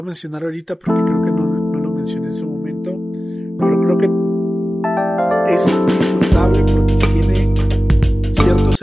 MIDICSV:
0, 0, Header, 1, 4, 480
1, 0, Start_track
1, 0, Key_signature, -1, "major"
1, 0, Tempo, 681818
1, 608, Time_signature, 4, 2, 24, 8
1, 6163, End_track
2, 0, Start_track
2, 0, Title_t, "Tine electric piano"
2, 0, Program_c, 0, 4
2, 609, Note_on_c, 0, 53, 52
2, 614, Note_on_c, 0, 57, 52
2, 618, Note_on_c, 0, 60, 51
2, 625, Note_on_c, 0, 64, 55
2, 631, Note_on_c, 0, 69, 64
2, 759, Control_c, 0, 64, 127
2, 2500, Note_off_c, 0, 53, 0
2, 2503, Note_off_c, 0, 57, 0
2, 2505, Note_off_c, 0, 60, 0
2, 2508, Note_off_c, 0, 64, 0
2, 2512, Note_off_c, 0, 69, 0
2, 2530, Note_on_c, 0, 53, 57
2, 2536, Note_on_c, 0, 57, 51
2, 2542, Note_on_c, 0, 60, 54
2, 2547, Note_on_c, 0, 64, 53
2, 2552, Note_on_c, 0, 67, 64
2, 3246, Note_off_c, 0, 67, 0
2, 3408, Note_on_c, 0, 81, 51
2, 3413, Note_on_c, 0, 76, 45
2, 3490, Note_off_c, 0, 81, 0
2, 3493, Note_off_c, 0, 76, 0
2, 3499, Note_on_c, 0, 79, 53
2, 3503, Note_on_c, 0, 74, 44
2, 3634, Note_off_c, 0, 79, 0
2, 3636, Note_off_c, 0, 74, 0
2, 3649, Note_on_c, 0, 77, 55
2, 3654, Note_on_c, 0, 72, 48
2, 3731, Note_off_c, 0, 77, 0
2, 3733, Note_off_c, 0, 72, 0
2, 3739, Note_on_c, 0, 74, 53
2, 3744, Note_on_c, 0, 69, 48
2, 3874, Note_off_c, 0, 74, 0
2, 3877, Note_off_c, 0, 69, 0
2, 3890, Note_on_c, 0, 72, 50
2, 3893, Note_on_c, 0, 67, 41
2, 3941, Note_off_c, 0, 53, 0
2, 3944, Note_off_c, 0, 57, 0
2, 3947, Note_off_c, 0, 60, 0
2, 3949, Note_off_c, 0, 64, 0
2, 3975, Note_on_c, 0, 54, 54
2, 3976, Note_on_c, 0, 60, 49
2, 3978, Control_c, 0, 64, 0
2, 3980, Note_on_c, 0, 62, 48
2, 3983, Note_on_c, 0, 64, 52
2, 3986, Note_on_c, 0, 68, 46
2, 4031, Note_on_c, 0, 69, 63
2, 4033, Note_off_c, 0, 68, 0
2, 4090, Control_c, 0, 64, 127
2, 4111, Note_off_c, 0, 72, 0
2, 4113, Note_off_c, 0, 67, 0
2, 4451, Note_off_c, 0, 54, 0
2, 4452, Note_off_c, 0, 60, 0
2, 4452, Note_on_c, 0, 55, 63
2, 4454, Note_off_c, 0, 62, 0
2, 4455, Note_off_c, 0, 64, 0
2, 4457, Control_c, 0, 64, 0
2, 4458, Note_on_c, 0, 58, 44
2, 4462, Note_on_c, 0, 63, 56
2, 4468, Note_on_c, 0, 65, 57
2, 4474, Note_on_c, 0, 70, 62
2, 4480, Note_off_c, 0, 69, 0
2, 4503, Note_on_c, 0, 59, 55
2, 4509, Note_off_c, 0, 58, 0
2, 4587, Control_c, 0, 64, 127
2, 5862, Note_off_c, 0, 55, 0
2, 5867, Note_off_c, 0, 63, 0
2, 5870, Note_off_c, 0, 65, 0
2, 5873, Note_off_c, 0, 70, 0
2, 5887, Note_off_c, 0, 59, 0
2, 5895, Note_on_c, 0, 55, 56
2, 5896, Control_c, 0, 64, 0
2, 5896, Note_on_c, 0, 58, 42
2, 5899, Note_on_c, 0, 62, 51
2, 5902, Note_on_c, 0, 65, 53
2, 5905, Note_on_c, 0, 69, 59
2, 5942, Note_on_c, 0, 59, 55
2, 5949, Note_off_c, 0, 58, 0
2, 6019, Control_c, 0, 64, 127
2, 6163, Note_off_c, 0, 55, 0
2, 6163, Note_off_c, 0, 59, 0
2, 6163, Note_off_c, 0, 62, 0
2, 6163, Note_off_c, 0, 65, 0
2, 6163, Note_off_c, 0, 69, 0
2, 6163, End_track
3, 0, Start_track
3, 0, Title_t, "Fingered electric bass"
3, 0, Program_c, 1, 33
3, 4454, Note_on_c, 1, 31, 68
3, 5863, Note_off_c, 1, 31, 0
3, 5901, Note_on_c, 1, 31, 68
3, 6163, Note_off_c, 1, 31, 0
3, 6163, End_track
4, 0, Start_track
4, 0, Title_t, "Drums"
4, 3990, Note_on_c, 9, 38, 49
4, 4060, Note_off_c, 9, 38, 0
4, 4137, Note_on_c, 9, 38, 51
4, 4208, Note_off_c, 9, 38, 0
4, 4228, Note_on_c, 9, 38, 73
4, 4298, Note_off_c, 9, 38, 0
4, 4375, Note_on_c, 9, 38, 76
4, 4446, Note_off_c, 9, 38, 0
4, 4448, Note_on_c, 9, 36, 93
4, 4452, Note_on_c, 9, 42, 65
4, 4519, Note_off_c, 9, 36, 0
4, 4522, Note_off_c, 9, 42, 0
4, 4607, Note_on_c, 9, 42, 37
4, 4677, Note_off_c, 9, 42, 0
4, 4699, Note_on_c, 9, 42, 54
4, 4770, Note_off_c, 9, 42, 0
4, 4846, Note_on_c, 9, 42, 39
4, 4917, Note_off_c, 9, 42, 0
4, 4931, Note_on_c, 9, 42, 63
4, 4952, Note_on_c, 9, 37, 84
4, 5001, Note_off_c, 9, 42, 0
4, 5022, Note_off_c, 9, 37, 0
4, 5085, Note_on_c, 9, 42, 35
4, 5155, Note_off_c, 9, 42, 0
4, 5176, Note_on_c, 9, 42, 55
4, 5246, Note_off_c, 9, 42, 0
4, 5323, Note_on_c, 9, 42, 36
4, 5343, Note_on_c, 9, 37, 27
4, 5394, Note_off_c, 9, 42, 0
4, 5413, Note_off_c, 9, 37, 0
4, 5424, Note_on_c, 9, 42, 50
4, 5494, Note_off_c, 9, 42, 0
4, 5562, Note_on_c, 9, 36, 68
4, 5563, Note_on_c, 9, 42, 40
4, 5632, Note_off_c, 9, 36, 0
4, 5634, Note_off_c, 9, 42, 0
4, 5650, Note_on_c, 9, 36, 67
4, 5658, Note_on_c, 9, 42, 56
4, 5721, Note_off_c, 9, 36, 0
4, 5729, Note_off_c, 9, 42, 0
4, 5799, Note_on_c, 9, 42, 37
4, 5869, Note_off_c, 9, 42, 0
4, 5891, Note_on_c, 9, 42, 70
4, 5914, Note_on_c, 9, 37, 95
4, 5961, Note_off_c, 9, 42, 0
4, 5985, Note_off_c, 9, 37, 0
4, 6041, Note_on_c, 9, 42, 42
4, 6111, Note_off_c, 9, 42, 0
4, 6137, Note_on_c, 9, 42, 63
4, 6163, Note_off_c, 9, 42, 0
4, 6163, End_track
0, 0, End_of_file